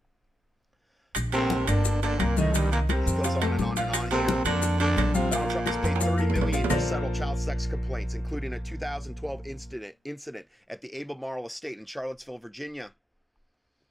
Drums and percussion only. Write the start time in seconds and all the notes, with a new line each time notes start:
1.15 high bongo, high conga, high timbale, claves, maracas
1.32 high bongo, high conga, high timbale, maracas
1.50 high bongo, high conga, maracas
1.67 high conga, high timbale, claves, maracas
1.85 high bongo, high conga, maracas
2.02 high bongo, high conga, high timbale, maracas
2.20 high bongo, low bongo, high conga, high timbale, claves, maracas
2.37 high bongo, high conga, maracas
2.54 high bongo, high conga, high timbale, maracas
2.72 high bongo, high conga, high timbale, maracas
2.89 high bongo, high conga, high timbale, claves, maracas
3.07 high conga, maracas
3.24 high bongo, high conga, high timbale, maracas
3.41 high bongo, high conga, high timbale, claves, maracas
3.59 high bongo, low bongo, high conga, maracas
3.76 high bongo, high timbale, maracas
3.93 high bongo, high conga, high timbale, claves, maracas
4.11 high bongo, high conga, high timbale, maracas
4.28 high bongo, high conga, maracas
4.45 high timbale, claves, maracas
4.62 high bongo, high conga, maracas
4.80 high bongo, high conga, high timbale, maracas
4.97 high bongo, low bongo, high conga, high timbale, low timbale, claves, maracas
5.14 high bongo, high conga, maracas
5.31 high bongo, high conga, high timbale, maracas
5.49 high bongo, high conga, high timbale, maracas
5.66 high bongo, high conga, high timbale, claves, maracas
5.84 high conga, high timbale, maracas
5.96 high timbale
6.01 high bongo, maracas
6.18 high bongo, high conga, claves, maracas
6.30 low timbale
6.35 high bongo, low bongo, high conga, maracas
6.41 low timbale
6.53 high bongo, low timbale, maracas
6.64 low timbale
6.70 low bongo, low conga, low timbale, claves, maracas